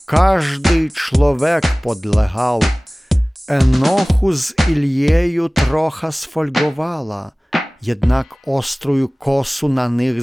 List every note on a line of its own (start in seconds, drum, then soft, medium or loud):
0.16 kick loud
0.16 closed hi-hat medium
0.41 open hi-hat medium
0.65 kick loud
0.65 snare medium
0.65 clap loud
0.65 closed hi-hat medium
0.90 open hi-hat medium
1.15 kick loud
1.15 closed hi-hat medium
1.39 open hi-hat medium
1.64 kick loud
1.64 snare medium
1.64 clap loud
1.64 closed hi-hat medium
1.88 open hi-hat medium
2.13 kick loud
2.13 closed hi-hat medium
2.38 open hi-hat medium
2.62 kick loud
2.62 snare medium
2.62 clap loud
2.62 closed hi-hat medium
2.87 open hi-hat medium
3.11 kick loud
3.11 closed hi-hat medium
3.36 open hi-hat medium
3.61 kick loud
3.61 snare medium
3.61 closed hi-hat medium
3.74 snare medium
3.85 snare medium
3.85 open hi-hat medium
3.98 snare medium
4.10 kick loud
4.59 kick loud
4.59 snare medium
4.59 clap loud
5.08 kick loud
5.57 kick loud
5.57 snare medium
5.57 clap loud
6.56 snare medium
6.56 clap loud
7.54 snare medium
7.54 clap loud
8.03 kick loud
8.03 crash medium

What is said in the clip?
każdy człowiek podlegał. Enochu z Ilieju trochę sfolgowała, jednak ostrую kosu na nich